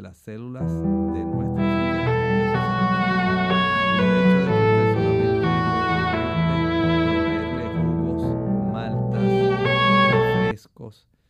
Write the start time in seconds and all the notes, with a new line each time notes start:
0.60 E2
0.84 G3
1.08 B3
1.32 B2
1.56 G3 E4
1.80 B3
2.05 B2 A4
2.29 G3
2.53 B1 F#4
2.76 F#3
3.02 A3
3.27 F#2
3.50 F#3 C#5
3.75 A3
3.98 F#2 B4
4.24 F#3
4.48 A1 A4
4.72 A3
4.95 E2 G4
5.19 A3
5.43 E2 F#4
5.66 A3
5.89 E2
6.12 A3 E4
6.36 E2
6.60 A3
6.83 E2
7.06 A3
7.29 E2
7.52 A3
7.75 E2
7.98 A3
8.22 B1
8.46 G3
8.68 A3
8.92 B2
9.16 G3 G4
9.39 A3
9.63 B2 C#5
9.87 G3
10.09 B1 A4
10.33 F#3